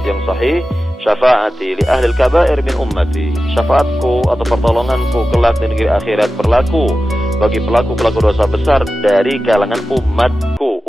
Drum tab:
CC |--------|x-------|--------|--------|
HH |--------|xxxxxxxx|xxxxxxxx|xxxxxxxx|
SD |--------|----o---|----o---|----o---|
BD |--------|o----o--|---o-o--|o----o--|

CC |--------|--------|
HH |xxxxxxxx|xxxxxxxx|
SD |----o---|----o---|
BD |-----o--|-----o--|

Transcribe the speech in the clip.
yang sahih, syafaati li ahli kabair min ummati. Syafaatku atau pertolonganku kelak di negeri akhirat berlaku bagi pelaku-pelaku dosa besar dari kalangan umatku,